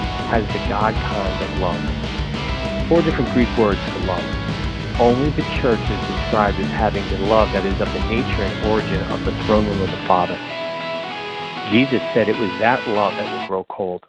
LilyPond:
<<
  \new Staff \with { instrumentName = "Overdriven electric guitar" } { \time 4/4 \key a \major \tempo 4 = 195 <fis' fis''>4 r8 <e' e''>8 <gis' gis''>4 <fis' fis''>8 <e' e''>8~ | <e' e''>8 <d' d''>4. r2 | <e' e''>4 r8 <g' g''>8 <fis' fis''>8 <e' e''>8 <d' d''>8 <c' c''>8 | <cis' cis''>8 <d' d''>8 <cis' cis''>8 <cis' cis''>4 r4. |
<fis' fis''>4 r8 <e' e''>8 <gis' gis''>4 <fis' fis''>4 | <e' e''>8 <d' d''>4. r2 | <fis' fis''>4 r8 <e' e''>8 <g' g''>8 <fis' fis''>8 <e' e''>8 <cis' cis''>8~ | <cis' cis''>2. r4 |
<d' d''>2 <e' e''>4 <e' e''>8. <fis' fis''>16 | <gis' gis''>4. <fis' fis''>8 <e' e''>4. r8 | <b' b''>2 <a' a''>8 <gis' gis''>8 <fis' fis''>8 <e' e''>8 | }
  \new Staff \with { instrumentName = "Distorted electric guitar" } { \clef bass \time 4/4 \key a \major <e, b, e>4. <e, b, e>4. <e, b, e>8 <d a d'>8~ | <d a d'>4 <d a d'>4. <d a d'>4 <c g c'>8~ | <c g c'>4 <c g c'>4. <c g c'>4 r8 | <a, e a>4. <a, e a>4. <a, e a>4 |
<e, b, e>4. <e, b, e>4. <e, b, e>8 <d a d'>8~ | <d a d'>4 <d a d'>4. <d a d'>4 <c g c'>8~ | <c g c'>4 <c g c'>4. <c g c'>4 r8 | <a, e a>4. <a, e a>4. <a, e a>4 |
r1 | r1 | r1 | }
  \new Staff \with { instrumentName = "Distorted electric guitar" } { \clef bass \time 4/4 \key a \major <e, b, e>8 <e, b,>8 <e, b,>8 <e, b, e>8 <e, b,>8 <e, b,>8 <e, b, e>8 <d a d'>8 | <d a d'>8 <d a>8 <d a>8 <d a>8 <d a>8 <d a d'>8 <d a>8 <c g c'>8 | <c g c'>8 <c g>8 <c g>8 <c g c'>8 <c g>8 <c g>8 <c g c'>8 <c g>8 | <a, e a>8 <a, e>8 <a, e>8 <a, e>8 <a, e>8 <a, e a>8 <a, e>8 <a, e>8 |
<e, b, e>8 <e, b,>8 <e, b,>8 <e, b, e>8 <e, b,>8 <e, b,>8 <e, b, e>8 <d a d'>8 | <d a d'>8 <d a>8 <d a>8 <d a>8 <d a>8 <d a d'>8 <d a>8 <c g c'>8 | <c g c'>8 <c g>8 <c g>8 <c g c'>8 <c g>8 <c g>8 <c g c'>8 <c g>8 | <a, e a>8 <a, e>8 <a, e>8 <a, e>8 <a, e>8 <a, e a>8 <a, e>8 <a, e>8 |
<e, b, e>8 <e, b, e>8 <e, b, e>8 <e, b, e>8 <e, b, e>8 <e, b, e>8 <e, b, e>8 <e, b, e>8 | <e, b, e>8 <e, b, e>8 <e, b, e>8 <e, b, e>8 <e, b, e>8 <e, b, e>8 <e, b, e>8 <e, b, e>8 | <a, e a>8 <a, e a>8 <a, e a>8 <a, e a>8 <a, e a>8 <a, e a>8 <a, e a>8 <a, e a>8 | }
  \new Staff \with { instrumentName = "Distorted electric guitar" } { \clef bass \time 4/4 \key a \major <e, b, e>8 <e, b,>8 <e, b,>8 <e, b, e>8 <e, b,>8 <e, b,>8 <e, b, e>8 <d a d'>8 | <d a d'>8 <d a>8 <d a>8 <d a>8 <d a>8 <d a d'>8 <d a>8 <c g c'>8 | <c g c'>8 <c g>8 <c g>8 <c g c'>8 <c g>8 <c g>8 <c g c'>8 <c g>8 | <a, e a>8 <a, e>8 <a, e>8 <a, e>8 <a, e>8 <a, e a>8 <a, e>8 <a, e>8 |
<e, b, e>8 <e, b,>8 <e, b,>8 <e, b, e>8 <e, b,>8 <e, b,>8 <e, b, e>8 <d a d'>8 | <d a d'>8 <d a>8 <d a>8 <d a>8 <d a>8 <d a d'>8 <d a>8 <c g c'>8 | <c g c'>8 <c g>8 <c g>8 <c g c'>8 <c g>8 <c g>8 <c g c'>8 <c g>8 | <a, e a>8 <a, e>8 <a, e>8 <a, e>8 <a, e>8 <a, e a>8 <a, e>8 <a, e>8 |
r1 | r1 | r1 | }
  \new Staff \with { instrumentName = "Picked electric bass" } { \clef bass \time 4/4 \key a \major e,,8 e,,8 e,,8 e,,8 e,,8 b,,8 cis,8 d,8 | d,8 d,8 d,8 d8 d,8 b,,8 d8 c,8 | c,8 c,8 c,8 c,8 c,8 g,8 c,8 a,,8 | a,,8 a,,8 a,,8 a,8 a,,8 fis,,8 a,8 a,,8 |
e,,8 e,,8 e,,8 e,,8 e,,8 b,,8 e,,8 d,8 | d,8 d,8 d,8 d8 d,8 b,,8 cis,8 c,8 | c,8 c,8 c,8 c,8 c,8 g,8 c,8 a,,8 | a,,8 a,,8 a,,8 a,8 a,,8 fis,,8 a,8 fis,,8 |
r1 | r1 | r1 | }
  \new DrumStaff \with { instrumentName = "Drums" } \drummode { \time 4/4 <bd cymr>8 sn8 <bd cymr>8 sn8 <bd cymr>8 sn8 <bd cymr>8 sn8 | <bd cymr>8 sn8 <bd cymr>8 sn8 <bd cymr>8 sn8 <bd cymr>8 sn8 | <bd cymr>8 sn8 <bd cymr>8 sn8 <bd cymr>8 sn8 <bd cymr>8 sn8 | <bd cymr>8 sn8 <bd cymr>8 sn8 <bd cymr>8 sn8 <bd cymr>8 sn8 |
<cymc bd>8 sn8 <bd cymr>8 sn8 <bd cymr>8 sn8 <bd cymr>8 sn8 | <bd cymr>8 sn8 <bd cymr>8 sn8 <bd cymr>8 sn8 <bd cymr>8 sn8 | <bd cymr>8 sn8 <bd cymr>8 sn8 <bd cymr>8 sn8 <bd cymr>8 sn8 | <bd cymr>8 sn8 <bd cymr>8 sn8 <bd sn>8 sn8 <bd sn>8 sn8 |
r4 r4 r4 r4 | r4 r4 r4 r4 | r4 r4 r4 r4 | }
>>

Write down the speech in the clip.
has the God kind of love. Four different Greek words for love. Only the church is described as having the love that is of the nature and origin of the throne room of the Father. Jesus said it was that love that will grow cold.